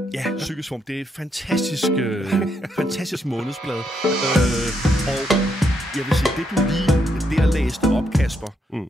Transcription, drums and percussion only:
4.36 kick, closed hi-hat, crash
4.54 closed hi-hat
4.68 closed hi-hat
4.85 kick
4.99 closed hi-hat
5.17 closed hi-hat
5.30 snare, closed hi-hat
5.62 kick, closed hi-hat
5.80 closed hi-hat
5.94 closed hi-hat
6.11 kick, cross-stick
6.25 snare, closed hi-hat
6.57 closed hi-hat
6.88 kick, closed hi-hat
7.06 closed hi-hat
7.20 closed hi-hat
7.38 kick
7.52 closed hi-hat
7.70 closed hi-hat
7.84 closed hi-hat
8.15 kick, closed hi-hat
8.33 closed hi-hat

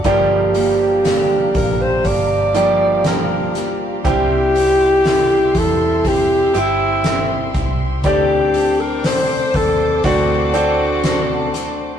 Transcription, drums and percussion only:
0.04 kick, hi-hat pedal, open hi-hat
0.54 hi-hat pedal, open hi-hat
1.05 snare, hi-hat pedal, open hi-hat
1.54 kick, hi-hat pedal, open hi-hat
2.05 kick, hi-hat pedal, open hi-hat
2.55 hi-hat pedal, open hi-hat
3.04 snare, hi-hat pedal, open hi-hat
3.55 snare, hi-hat pedal, open hi-hat
4.05 kick, hi-hat pedal, open hi-hat
4.56 hi-hat pedal, open hi-hat
5.05 snare, hi-hat pedal, open hi-hat
5.54 kick, hi-hat pedal, open hi-hat
6.05 kick, hi-hat pedal, open hi-hat
6.55 hi-hat pedal, open hi-hat
7.04 snare, hi-hat pedal, open hi-hat
7.54 kick, snare, hi-hat pedal, open hi-hat
8.04 kick, hi-hat pedal, open hi-hat
8.54 hi-hat pedal, open hi-hat
9.04 snare, hi-hat pedal, open hi-hat
9.54 kick, hi-hat pedal, open hi-hat
10.04 kick, hi-hat pedal, open hi-hat
10.54 hi-hat pedal, open hi-hat
11.04 snare, hi-hat pedal, open hi-hat
11.54 snare, hi-hat pedal, open hi-hat

